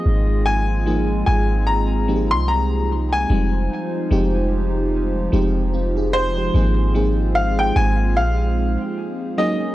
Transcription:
Already playing: F3 G#3 A#3 C4 D#4 F4 G#4 D#5
0.06 G#1
0.46 G#5
0.86 F3 A#3 C4 D#4 G#4
1.26 G#1 G#5
1.67 A#5
2.08 F3 A#3 C4 D#4 G4
2.16 G#4
2.31 C2 C6
2.48 A#5
3.13 G#5
3.29 F1 F3 G3 G#3 C4 D#4 F4 C5
4.11 F1 F3 G#3 C4 D#4 G4
5.32 F1 F3 G#3 C4 D#4 G4
5.74 C4 F4
5.97 D#4 G#4
6.13 C5
6.37 G4 C5
6.54 G#1 F3 G#3 A#3 C4 D#4 F4 G#4
6.94 F3 A#3 C4 D#4 G#4
7.35 F5
7.59 G5
7.76 G#1 G#5
8.17 A#1 F5
9.38 F#3 A#3 C#4 D#4 G#4 A#4 D#5

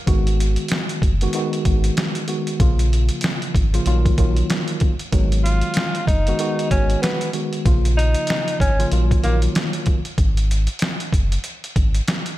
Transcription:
0.07 G#1 D#3 G#3 B3 F#4, kick, closed hi-hat
0.27 closed hi-hat
0.40 closed hi-hat
0.56 closed hi-hat
0.68 snare, closed hi-hat
0.89 closed hi-hat
1.02 F#1, kick, closed hi-hat
1.21 D#3 G#3 B3 F#4, closed hi-hat
1.33 D#3 G#3 B3 F#4, closed hi-hat
1.53 closed hi-hat
1.65 G#1, kick, closed hi-hat
1.84 closed hi-hat
1.97 snare, closed hi-hat
2.15 closed hi-hat
2.28 D#3 G#3 B3 F#4, closed hi-hat
2.47 closed hi-hat
2.60 A#1 C#3 F3 A#3 F4, kick, closed hi-hat
2.79 closed hi-hat
2.93 closed hi-hat
3.09 closed hi-hat
3.21 snare, closed hi-hat
3.42 closed hi-hat
3.55 G#1, kick, closed hi-hat
3.73 C#3 F3 A#3 F4, closed hi-hat
3.86 A#1 D#3 F#3 A#3 F4, closed hi-hat
4.06 kick, closed hi-hat
4.18 A#1 D#3 F#3 A#3 F4, kick, closed hi-hat
4.37 closed hi-hat
4.50 snare, closed hi-hat
4.68 closed hi-hat
4.80 kick, closed hi-hat
4.99 closed hi-hat
5.12 G#1 D#3 F#3 G#3 B3, kick, closed hi-hat
5.32 closed hi-hat
5.44 F4, closed hi-hat
5.61 closed hi-hat
5.74 snare, closed hi-hat
5.95 closed hi-hat
6.07 F#1 D#4, kick, closed hi-hat
6.27 D#3 G#3 B3 F#4, closed hi-hat
6.39 D#3 G#3 B3 F#4, closed hi-hat
6.59 closed hi-hat
6.71 G#1 C#4, kick, closed hi-hat
6.90 closed hi-hat
7.02 B3, snare, closed hi-hat
7.21 closed hi-hat
7.33 D#3 G#3 B3 F#4, closed hi-hat
7.53 closed hi-hat
7.65 A#1 C#3 F3 A#3 F4, kick, closed hi-hat
7.85 closed hi-hat
7.97 D#4, closed hi-hat
8.14 closed hi-hat
8.27 snare, closed hi-hat
8.48 closed hi-hat
8.60 G#1 C#4, kick, closed hi-hat
8.79 C#3 F3 A#3 F4, closed hi-hat
8.91 A#1 D#3 F#3 A#3 F4, closed hi-hat
9.11 kick, closed hi-hat
9.23 A#1 D#3 F#3 A#3 F4, closed hi-hat
9.42 closed hi-hat
9.55 snare, closed hi-hat
9.73 closed hi-hat
9.86 kick, closed hi-hat
10.05 closed hi-hat
10.18 G#1, kick, closed hi-hat
10.37 closed hi-hat
10.51 closed hi-hat
10.67 closed hi-hat
10.79 snare, closed hi-hat
11.00 closed hi-hat
11.13 F#1, kick, closed hi-hat
11.32 closed hi-hat
11.44 closed hi-hat
11.64 closed hi-hat
11.76 G#1, kick, closed hi-hat
11.95 closed hi-hat
12.08 snare, closed hi-hat
12.26 closed hi-hat

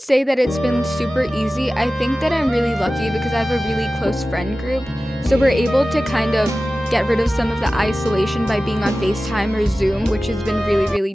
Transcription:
0.44 D#2 G3 D#4 G4 A#4 D5
0.48 D5
1.10 D#5
1.27 D2 D5
1.71 C5
2.30 D#5
2.47 D2 F5
2.85 D#2 C3 D#4 G4 A#4 C5 G5
3.67 D2
4.05 C2 C3 E3 C#4 E4 A#4 C5
4.87 D2
5.24 D#2 G3 A#3 D#4 G4 G5 A#5 D6, kick, crash
5.28 D#4 G4 A4
5.34 A#4
5.65 D#5, closed hi-hat
6.06 D2 D5, closed hi-hat
6.46 C5, snare, closed hi-hat
6.86 closed hi-hat
7.26 D2 A#4, kick, closed hi-hat
7.65 D#2 C3 C4 D#4 G4 A#4 C5 C6, kick, closed hi-hat
8.05 closed hi-hat
8.46 D2, closed hi-hat
8.85 C2 C3 C#4 E4 A#4 C5 E5 C#6, snare, closed hi-hat
9.26 closed hi-hat
9.66 E1, kick, closed hi-hat
10.03 F1 D#3 G#3 D#4 F4 G4 F5 G#5 C6, kick, closed hi-hat
10.08 C5
10.13 G#4
10.45 D#5, closed hi-hat
10.86 F1 D5, closed hi-hat

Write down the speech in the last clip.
say that it's been super easy, I think that I'm really lucky because I have a really close friend group. So we're able to kind of get rid of some of the isolation by being on FaceTime or Zoom, which has been really, really